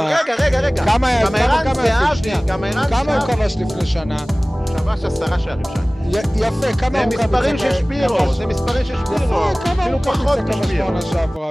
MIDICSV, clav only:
0, 0, Header, 1, 2, 480
1, 0, Start_track
1, 0, Tempo, 487805
1, 386, Time_signature, 4, 2, 24, 8
1, 11181, End_track
2, 0, Start_track
2, 0, Title_t, "Clav"
2, 0, Program_c, 0, 7
2, 379, Note_on_c, 0, 52, 71
2, 385, Note_on_c, 0, 55, 63
2, 388, Note_on_c, 0, 59, 64
2, 391, Note_on_c, 0, 62, 67
2, 396, Note_on_c, 0, 67, 76
2, 1077, Note_off_c, 0, 52, 0
2, 1080, Note_off_c, 0, 55, 0
2, 1081, Note_off_c, 0, 59, 0
2, 1083, Note_off_c, 0, 62, 0
2, 1085, Note_off_c, 0, 67, 0
2, 1098, Note_on_c, 0, 52, 72
2, 1100, Note_on_c, 0, 55, 67
2, 1105, Note_on_c, 0, 59, 67
2, 1110, Note_on_c, 0, 62, 67
2, 1112, Note_on_c, 0, 69, 82
2, 2276, Note_off_c, 0, 52, 0
2, 2277, Note_off_c, 0, 55, 0
2, 2279, Note_off_c, 0, 59, 0
2, 2282, Note_off_c, 0, 62, 0
2, 2283, Note_off_c, 0, 69, 0
2, 2299, Note_on_c, 0, 52, 72
2, 2304, Note_on_c, 0, 55, 66
2, 2308, Note_on_c, 0, 57, 65
2, 2311, Note_on_c, 0, 62, 68
2, 2316, Note_on_c, 0, 67, 78
2, 2997, Note_off_c, 0, 52, 0
2, 2999, Note_off_c, 0, 55, 0
2, 3001, Note_off_c, 0, 57, 0
2, 3003, Note_off_c, 0, 62, 0
2, 3005, Note_off_c, 0, 67, 0
2, 3019, Note_on_c, 0, 52, 72
2, 3023, Note_on_c, 0, 55, 66
2, 3026, Note_on_c, 0, 57, 68
2, 3031, Note_on_c, 0, 62, 67
2, 3034, Note_on_c, 0, 69, 83
2, 4196, Note_off_c, 0, 52, 0
2, 4198, Note_off_c, 0, 55, 0
2, 4200, Note_off_c, 0, 57, 0
2, 4203, Note_off_c, 0, 62, 0
2, 4204, Note_off_c, 0, 69, 0
2, 4218, Note_on_c, 0, 52, 73
2, 4224, Note_on_c, 0, 55, 65
2, 4227, Note_on_c, 0, 59, 66
2, 4231, Note_on_c, 0, 62, 67
2, 4234, Note_on_c, 0, 67, 80
2, 4916, Note_off_c, 0, 52, 0
2, 4919, Note_off_c, 0, 55, 0
2, 4921, Note_off_c, 0, 59, 0
2, 4923, Note_off_c, 0, 62, 0
2, 4924, Note_off_c, 0, 67, 0
2, 4938, Note_on_c, 0, 52, 72
2, 4944, Note_on_c, 0, 55, 67
2, 4946, Note_on_c, 0, 59, 67
2, 4950, Note_on_c, 0, 62, 68
2, 4954, Note_on_c, 0, 69, 81
2, 6116, Note_off_c, 0, 52, 0
2, 6119, Note_off_c, 0, 55, 0
2, 6120, Note_off_c, 0, 59, 0
2, 6122, Note_off_c, 0, 62, 0
2, 6124, Note_off_c, 0, 69, 0
2, 6137, Note_on_c, 0, 52, 74
2, 6140, Note_on_c, 0, 55, 69
2, 6144, Note_on_c, 0, 57, 66
2, 6148, Note_on_c, 0, 62, 64
2, 6153, Note_on_c, 0, 67, 84
2, 6835, Note_off_c, 0, 52, 0
2, 6837, Note_off_c, 0, 55, 0
2, 6839, Note_off_c, 0, 57, 0
2, 6841, Note_off_c, 0, 62, 0
2, 6844, Note_off_c, 0, 67, 0
2, 6857, Note_on_c, 0, 52, 71
2, 6862, Note_on_c, 0, 55, 68
2, 6867, Note_on_c, 0, 57, 65
2, 6870, Note_on_c, 0, 62, 68
2, 6874, Note_on_c, 0, 69, 81
2, 8036, Note_off_c, 0, 52, 0
2, 8038, Note_off_c, 0, 55, 0
2, 8040, Note_off_c, 0, 57, 0
2, 8042, Note_off_c, 0, 62, 0
2, 8044, Note_off_c, 0, 69, 0
2, 8057, Note_on_c, 0, 52, 71
2, 8062, Note_on_c, 0, 55, 68
2, 8064, Note_on_c, 0, 59, 64
2, 8071, Note_on_c, 0, 62, 66
2, 8073, Note_on_c, 0, 67, 81
2, 8756, Note_off_c, 0, 52, 0
2, 8758, Note_off_c, 0, 55, 0
2, 8759, Note_off_c, 0, 59, 0
2, 8763, Note_off_c, 0, 62, 0
2, 8764, Note_off_c, 0, 67, 0
2, 8778, Note_on_c, 0, 52, 75
2, 8783, Note_on_c, 0, 55, 67
2, 8787, Note_on_c, 0, 59, 67
2, 8791, Note_on_c, 0, 62, 67
2, 8794, Note_on_c, 0, 69, 82
2, 9956, Note_off_c, 0, 52, 0
2, 9959, Note_off_c, 0, 55, 0
2, 9961, Note_off_c, 0, 59, 0
2, 9962, Note_off_c, 0, 62, 0
2, 9964, Note_off_c, 0, 69, 0
2, 9975, Note_on_c, 0, 52, 73
2, 9979, Note_on_c, 0, 55, 69
2, 9984, Note_on_c, 0, 57, 67
2, 9987, Note_on_c, 0, 62, 66
2, 9992, Note_on_c, 0, 67, 78
2, 10675, Note_off_c, 0, 52, 0
2, 10677, Note_off_c, 0, 55, 0
2, 10679, Note_off_c, 0, 57, 0
2, 10681, Note_off_c, 0, 62, 0
2, 10683, Note_off_c, 0, 67, 0
2, 10699, Note_on_c, 0, 52, 75
2, 10703, Note_on_c, 0, 55, 68
2, 10706, Note_on_c, 0, 57, 69
2, 10710, Note_on_c, 0, 62, 68
2, 10714, Note_on_c, 0, 69, 84
2, 11181, Note_off_c, 0, 52, 0
2, 11181, Note_off_c, 0, 55, 0
2, 11181, Note_off_c, 0, 57, 0
2, 11181, Note_off_c, 0, 62, 0
2, 11181, Note_off_c, 0, 69, 0
2, 11181, End_track
0, 0, End_of_file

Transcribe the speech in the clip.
אבל רגע, רגע, רגע. כמה, גם כמה, ערן זהבי. גם ערן כמה הוא זהבי, כבש לפני שנה? הוא כבש עשרה שערים, שי. יפה, כמה זה הוא כבש? מספרים של שבירו, זה מספרים של שבירו. יפה, כמה הוא כבש. בעונה שעברה.